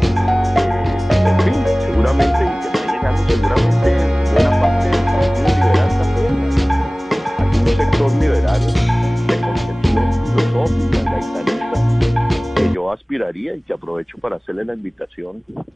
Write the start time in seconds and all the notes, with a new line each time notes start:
Already playing: C#4 F4 G#4
0.02 F#1 F#3 C#4 A#4, kick, shaker
0.16 low woodblock, shaker
0.28 C#4 F#5
0.44 shaker
0.56 F4 F5, cross-stick, shaker
0.70 low woodblock, shaker
0.84 C#4, kick
0.99 shaker
1.10 F#2 G#4 D#5, kick, shaker
1.25 A#4, low woodblock, shaker
1.38 F4, cross-stick
1.52 F#1, shaker
1.65 A#4 C#5, shaker
1.80 shaker
1.93 C#2 F4
2.07 shaker
2.19 F#3 F5, kick, shaker
2.34 low woodblock, shaker
2.47 C#4 F#5
2.62 shaker
2.74 cross-stick, shaker
2.88 low woodblock, shaker
3.02 F#1 C#4
3.16 shaker
3.29 A#4, kick, shaker
3.43 low woodblock, shaker
3.56 A#1 F4, kick, cross-stick
3.71 shaker
3.82 C#2 A#4 C#5, shaker
3.98 shaker
4.11 F4
4.26 shaker
4.36 F#1 F#3 D#5, kick, shaker
4.52 low woodblock, shaker
4.64 C#4 F5
4.81 shaker
4.93 F4, cross-stick, shaker
5.07 low woodblock, shaker
5.17 C#4 C#5, kick
5.35 shaker
5.45 F#2 G#4 F#5, kick, shaker
5.61 A#4, low woodblock, shaker
5.74 cross-stick
5.88 F#1, shaker
6.02 G#4, shaker
6.16 A#4, shaker
6.29 C#2
6.51 shaker
6.57 F#3, kick, shaker
6.70 low woodblock, shaker
6.84 C#4
6.99 shaker
7.11 cross-stick, shaker
7.25 low woodblock, shaker
7.38 F#1 C#4
7.52 kick, shaker
7.66 A#4, kick, shaker
7.79 low woodblock, shaker
7.93 A#1 F4, kick, cross-stick
8.07 shaker
8.20 C#2 A#4, shaker
8.34 shaker
8.47 A#1 F4, closed hi-hat
8.54 closed hi-hat
8.61 closed hi-hat
8.68 closed hi-hat
8.75 A#1 A#2 A#3 C#4 F4, kick, crash, shaker
8.89 low woodblock
9.02 C#4, shaker
9.16 shaker
9.29 F4, cross-stick, shaker
9.43 low woodblock
9.56 C#4, kick, shaker
9.84 F1 G#4, kick, shaker
9.97 A#4, low woodblock
10.11 F4, shaker
10.25 A#1, shaker
10.38 A#4, cross-stick, shaker
10.66 F1 C#4, shaker
10.79 shaker
10.93 A#2, kick, shaker
11.06 low woodblock
11.20 C#4, shaker
11.35 shaker
11.47 F4, cross-stick, shaker
11.61 low woodblock
11.75 A#1 C#4, shaker
11.89 shaker
12.01 A#4, kick, shaker
12.16 low woodblock
12.29 C#2 F4, kick, shaker
12.43 shaker
12.57 F1 A#4, cross-stick, shaker